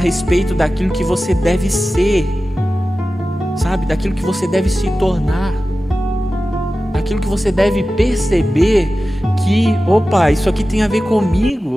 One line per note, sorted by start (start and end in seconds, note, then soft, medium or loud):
0.00 0.24 F#1 loud
0.00 0.28 F#2 medium
0.00 0.90 C#3 medium
0.00 0.07 A3 medium
0.07 0.89 A3 medium
0.07 0.24 F#4 medium
0.28 1.13 F#1 loud
0.28 0.68 F#2 loud
0.28 0.67 A4 loud
0.69 1.31 F#2 medium
0.90 1.73 A3 medium
0.90 1.20 B4 medium
1.11 1.31 C#3 loud
1.22 1.39 A4 medium
1.32 1.75 F#1 loud
1.32 1.93 F#2 medium
1.42 1.51 G#4 medium
1.53 1.95 C#3 medium
1.53 1.70 A4 medium
1.74 1.93 A2 loud
1.74 1.95 A3 medium
1.74 1.91 G#4 medium
1.94 2.54 F#1 loud
1.94 2.35 F#2 loud
1.94 2.34 A4 loud
2.36 2.97 F#2 medium
2.57 3.57 F#2 loud
2.57 3.39 A3 medium
2.57 2.96 F#4 medium
2.98 3.60 F#2 medium
2.98 3.16 F4 medium
3.19 4.24 D3 medium
3.19 3.37 F4 medium
3.40 4.23 A3 medium
3.40 3.58 F#4 medium
3.61 4.21 F#1 loud
3.61 4.02 F#2 medium
3.61 4.00 A4 loud
4.03 4.64 F#2 medium
4.23 5.06 A3 medium
4.23 4.53 B4 medium
4.55 4.72 A4 medium
4.65 5.25 F#1 loud
4.65 5.27 F#2 medium
4.76 4.84 G#4 medium
4.86 5.28 D3 medium
4.86 5.04 F#4 medium
5.07 5.28 A3 medium
5.28 5.88 F#1 loud
5.28 5.68 F#2 medium
5.28 5.67 A4 loud
5.70 6.31 F#2 medium
5.90 6.90 F#1 loud
5.90 6.73 A3 medium
5.90 6.30 F#4 medium
6.32 6.93 F#2 medium
6.32 6.49 F4 medium
6.53 7.57 C#3 medium
6.53 6.70 F4 medium
6.74 7.56 A3 medium
6.74 6.91 F#4 medium
6.94 7.79 F#1 loud
6.94 7.35 F#2 medium
6.94 7.34 A4 loud
7.36 7.97 F#2 medium
7.57 8.39 A3 medium
7.57 7.86 B4 medium
7.78 7.98 C#3 loud
7.88 8.06 A4 medium
7.99 8.42 F#1 loud
7.99 8.60 F#2 medium
8.09 8.18 G#4 medium
8.19 8.61 C#3 medium
8.19 8.37 A4 medium
8.40 8.60 A2 loud
8.40 8.61 A3 medium
8.40 8.58 G#4 medium
8.61 9.21 F#1 loud
8.61 9.01 F#2 loud
8.61 9.00 A4 loud
9.03 9.64 F#2 medium
9.24 10.24 F#2 loud
9.24 10.06 A3 medium
9.24 9.63 F#4 medium
9.65 10.27 F#2 medium
9.65 9.83 F4 medium
9.86 10.90 D3 medium
9.86 10.03 F4 medium
10.07 10.89 A3 medium
10.07 10.24 F#4 medium
10.28 10.88 F#1 loud
10.28 10.68 F#2 medium
10.28 10.67 A4 medium
10.70 11.31 F#2 medium
10.90 11.50 A3 medium
10.90 11.20 B4 medium
11.22 11.39 A4 medium
11.32 11.50 F#1 loud
11.32 11.50 F#2 medium
11.42 11.50 G#4 medium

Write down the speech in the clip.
a respeito daquilo que você deve ser sabe? Daquilo que você deve se tornar, daquilo que você deve perceber que, opa, isso aqui tem a ver comigo.